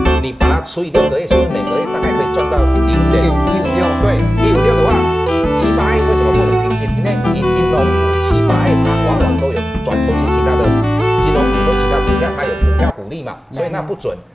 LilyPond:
<<
  \new Staff \with { instrumentName = "Trumpet" } { \time 4/4 \key g \major \tempo 4 = 167 r1 | g'4 a'2 g'4~ | g'4 g'4 e'4. r8 | a'8 b'4 a'4 g'8 a'8 g'8 |
a'8 a'2~ a'16 r4 r16 | g'8 b'4 b'4. g'8 fis'8 | e'8 a'4. r2 | fis'8 a'4 g'8 fis'8 a'4 b'8~ |
b'2. r4 | }
  \new Staff \with { instrumentName = "Cuban tres" } { \time 4/4 \key g \major <a' c'' d''>8 r8 <a' c'' d''>8 r4 <a' c'' d''>8 r8 <a' c'' d''>8 | r8 d''4 a'4 d''4 g'8 | d'8 g'4 d'8 c''8 d'4 e'8~ | e'8 b'4 a'4 b'4 d'8 |
a8 d'4 a8 fis'8 a4 b8~ | b8 r4 e'4 g'4 c'8 | a8 c'4 a8 e'8 a4 c'8~ | c'8 a'4 d'4 a'4 b8 |
g8 b4 g8 d'8 g4 d'8 | }
  \new Staff \with { instrumentName = "Duduk" } { \time 4/4 \key g \major fis'8 r8 fis'8 r4 fis'8 r8 fis'8 | d'4 fis'2 e'4~ | e'4 d'4 c'4. r8 | e'8 g'4 fis'4 e'8 d'8 e'8 |
fis'8 fis'2~ fis'16 r4 r16 | e'8 fis'4 g'4. e'8 d'8 | c'8 e'4. r2 | d'8 fis'4 e'8 d'8 fis'4 g'8~ |
g'2. r4 | }
  \new Staff \with { instrumentName = "Nylon-string guitar" } { \time 4/4 \key g \major <a c' d'>8 r8 <a c' d'>8 r4 <a c' d'>8 r8 <a c' d'>8 | <d g b g'>4. <g b g'>8 r4. <g b g'>8 | <c e g d' e'>4. <e g d' e'>8 r4. <e g d' e'>8 | <e a b e'>4. <a b e'>8 r4. <a b e'>8 |
<d a d' fis'>4. <a d' fis'>8 r4. <a d' fis'>8 | <b, e g b fis'>4. <e g b fis'>8 r4. <e g b fis'>8 | <e a c' e'>4. <a c' e'>8 r4. <a c' e'>8 | <d a c' fis'>4. <a c' fis'>8 r4. <a c' fis'>8 |
<b, d g b g'>4. <d g b g'>8 r4. <d g b g'>8 | }
  \new Staff \with { instrumentName = "Upright bass" } { \clef bass \time 4/4 \key g \major d,8 r8 d,8 r4 d,8 r8 d,8 | r4. d,4. c,4~ | c,4. e,4. a,,4~ | a,,4. e,4. d,4~ |
d,4. a,,4. e,,4~ | e,,4. e,4. a,,4~ | a,,4. e,4. d,4~ | d,4. a,,4. g,,4~ |
g,,4. d,4. d,4 | }
>>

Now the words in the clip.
你把它除以六个月，是不是每个月大概可以赚到零点一五六？对，一五六的话，七八月为什么不能平均？因为以金融股七八月它往往都有转投资其他的金融股或其他股票，它有股票股利嘛，所以那不准。